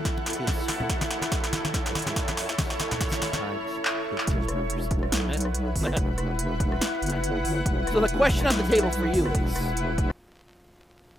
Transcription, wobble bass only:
0.26 F#1
0.69 G1
0.89 E1
1.74 B1
2.37 G1
2.58 E1
4.28 E1
5.12 B1
5.75 G1
5.97 E1
7.02 F#1
7.44 G1
7.66 E1
8.50 B1
9.14 G1
9.35 E1

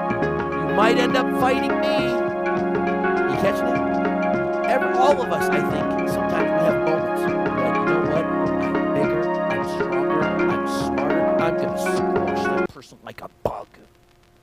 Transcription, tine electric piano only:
Already playing: F3 G#3 C#4 D#4
0.80 F3 G#3 C#4 D#4
1.08 F#3 G#3 C#4
1.12 F4
2.55 F#3 G#3 C#4
2.59 F5
3.43 F#3 G#3 C#4
3.47 F5
5.50 F#3 G#3 C#4 F4
5.78 F3 G#3 C#4 D#4
7.25 F3 G#3 C#4
7.29 D#4
8.13 F3 G#3 C#4 D#4
10.20 F3 G#3 C#4 D#4
10.49 F#3 G#3 C#4 F4
11.96 F#3 G#3 C#4 F5

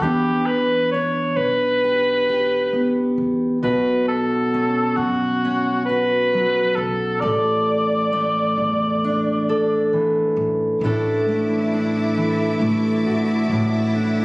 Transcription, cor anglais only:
0.02 G4
0.46 B4
0.92 C#5
1.36 B4
3.64 B4
4.08 A4
4.96 F#4
5.86 B4
6.75 A4
7.20 D5

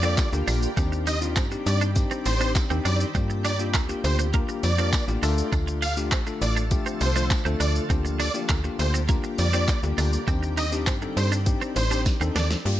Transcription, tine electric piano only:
0.03 A#3 D4 F4 A4
0.32 A#3 D4 F4 G4
0.77 C4 D4 D#4 G4
1.21 C4 D4 D#4 F4
1.51 C4 D4 D#4 G4
1.96 C4 D4 D#4 G4
2.40 C4 D4 D#4 G4
2.70 C4 D4 D#4 G4
3.15 A#3 D4 F4 G4
3.59 A#3 D4 F4 G4
3.89 A#3 D4 F4 G4
4.34 A#3 D4 F4 G4
4.78 A#3 D4 F4 A#4
5.08 A#3 D4 F4 G4
5.23 A3 D4 F4 A4
5.97 A3 D4 F4 G4
6.27 A3 D4 F4 A4
6.71 A3 D4 F4 G4
7.16 A3 D4 F4 C5
7.45 A3 D4 F4 A4
7.90 A#3 D4 F4 G4
8.34 A#3 D4 F4 G4
8.64 A#3 D4 F4 G4
9.09 A#3 D4 F4 G4
9.53 A#3 D4 F4 G4
9.83 A#3 D4 F4 G4
10.27 C4 D4 D#4 G4
10.72 C4 D4 D#4 G4
11.02 C4 D4 D#4 A4
11.46 C4 D4 D#4 G4
11.91 C4 D4 D#4 G4
12.21 C4 D4 D#4 A4
12.65 A#3 F4 G4

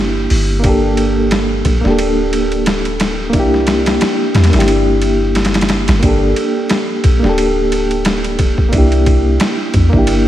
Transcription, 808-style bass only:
Already playing: G1
0.30 G1
1.65 A#1
1.85 D1
3.34 C2
4.34 E2
4.54 G1
5.88 G1
6.03 G1
7.04 A#1
7.23 D1
8.73 C2
9.74 E2
9.93 G1

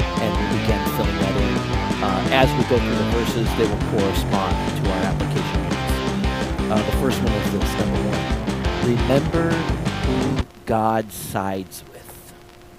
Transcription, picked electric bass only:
0.00 F2
0.35 G1
0.52 A1
0.69 D2
1.04 E2
1.21 C2
1.38 B1
1.73 G1
1.90 B1
2.25 E2
2.43 D2
2.60 G1
2.78 A1
3.12 F1
3.46 F1
3.64 F1
3.81 F1
4.15 F1
4.33 G1
4.51 G1
4.85 F2
5.02 G1
5.20 G1
5.54 F2
5.72 C2
5.89 C2
6.24 C2
6.40 C2
6.58 C2
6.93 C2
7.10 F2
7.27 C2
7.61 A2
7.79 C2
7.96 C2
8.30 A2
8.47 C2
8.65 F1
9.00 F1
9.17 F1
9.34 F1
9.69 A1
9.87 G1
10.04 G1
10.39 F2

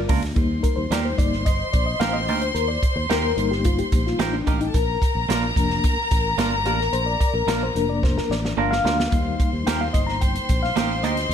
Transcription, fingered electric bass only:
0.09 C#2
0.22 D2
0.36 D#2
0.77 D#2
0.90 D#2
1.19 G1
1.74 A#1
2.00 A1
2.28 D2
2.55 D#2
2.96 D#2
3.10 D#2
3.37 G1
3.92 A#1
4.19 A1
4.47 A1
4.74 A#1
5.15 A#1
5.29 A#1
5.56 F1
5.97 muted fingered electric bass stroke
6.12 A1
6.38 G1
6.66 A1
6.93 A#1
7.34 A#1
7.47 A#1
7.75 F1
8.30 A1
8.57 G1
8.85 D2
9.12 D#2
9.53 D#2
9.67 D#2
9.94 G1
10.49 A#1
10.77 A1
11.04 D2
11.29 D#2

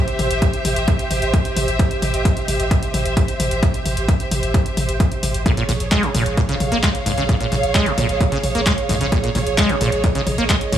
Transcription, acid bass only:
5.46 A#2
5.57 A#2
5.69 A#2
5.91 G#3
6.03 C3
6.14 A#2
6.37 A#2
6.49 C#3
6.72 A#3
6.83 G#3
7.06 G#2
7.18 C#3
7.29 A#2
7.40 A#2
7.52 A#2
7.75 G#3
7.86 C3
7.98 A#2
8.20 A#2
8.32 C#3
8.55 A#3
8.66 G#3
8.89 G#2
9.01 C#3
9.12 A#2
9.24 A#2
9.35 A#2
9.58 G#3
9.70 C3
9.81 A#2
10.04 A#2
10.15 C#3
10.38 A#3
10.50 G#3
10.73 G#2

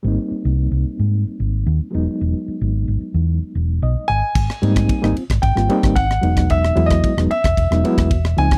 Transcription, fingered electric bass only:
0.04 G#1
0.31 muted fingered electric bass stroke
0.45 C2
0.71 C2
0.86 muted fingered electric bass stroke
0.99 G#2
1.27 muted fingered electric bass stroke
1.40 G#1
1.67 D#2
1.80 muted fingered electric bass stroke
1.94 E1
2.21 E1
2.48 muted fingered electric bass stroke
2.61 G#1
2.88 G#1
3.01 muted fingered electric bass stroke
3.14 E2
3.42 muted fingered electric bass stroke
3.55 E1
3.82 B1
3.96 muted fingered electric bass stroke
4.09 G#1
4.35 G#1
4.63 G#2
4.89 muted fingered electric bass stroke
5.03 G#1
5.17 muted fingered electric bass stroke
5.30 G#1
5.43 G#1
5.56 G#1
5.84 G#1
6.23 E1
6.76 E2
7.17 E1
7.31 muted fingered electric bass stroke
7.45 E1
7.58 E1
7.70 E1
7.98 E1
8.37 C#2

